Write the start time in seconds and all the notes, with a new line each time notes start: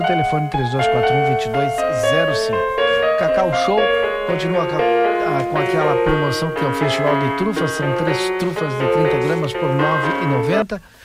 Already playing: G#3
0.04 F#5
0.54 G#5
0.79 A3 F5
1.03 F#5
1.54 F5
1.78 C4 D#5
2.03 C#5
2.28 A3
2.53 C5
2.78 A#3 C#5
3.02 D#5
3.28 C4
3.53 F5
3.77 A#3 C#5
4.03 G#3
4.29 F#3
4.54 F3
4.79 A#3 F4
5.04 G#3
5.55 F#3
5.81 F3 A#4
6.06 D#3
6.56 C#3
6.81 C3 G#4
7.07 C#3
7.56 D#3
7.82 F3
8.07 F#3
8.56 G#3
8.80 F3 A4
9.05 F#3
9.54 F3
9.79 D#3 C5
10.03 C#3
10.28 A4
10.52 C3